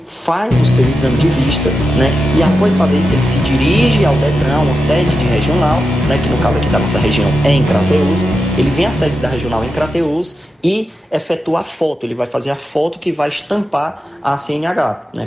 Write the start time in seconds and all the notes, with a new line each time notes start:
0.51 B0 B1 B2 B3 F#4 B4, kick, ride
0.83 D1 D2 D3, kick, ride
1.16 snare, ride
1.48 B0 B1 B2, kick, ride
1.79 D1 D2 D3, kick, ride
2.12 ride
2.44 F#1 F#2 F#3, snare, ride
2.78 ride
3.09 B0 B1 B2, kick, ride
3.42 C#1 C#2 C#3, kick, ride
3.75 D1 D2 D3, snare, ride
4.08 ride
4.40 kick, ride
4.73 ride
5.05 C#1 C#2 C#3, snare, ride
5.38 ride
5.70 B0 B1 B2, kick, ride
6.04 D1 D2 D3, kick, ride
6.37 snare, ride
6.69 B0 B1 B2, kick, ride
7.01 D1 D2 D3, kick, ride
7.34 ride
7.66 F#1 F#2 F#3, snare, ride
7.98 ride
8.31 B0 B1 B2, kick, ride
8.65 C#1 C#2 C#3, kick, ride
8.97 D1 D2 D3, snare, ride
9.31 ride
9.62 D1 D2 D3, kick, ride
9.95 ride
10.28 C#1 C#2 C#3, snare
10.44 high tom
10.60 B0 B1 B2, mid tom
10.76 floor tom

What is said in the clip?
faz o seu exame de vista, né? E após fazer isso, ele se dirige ao Detran, uma sede de regional, né? Que no caso aqui da nossa região é em Crateus. Ele vem à sede da regional em Crateus e efetua a foto. Ele vai fazer a foto que vai estampar a CNH, né?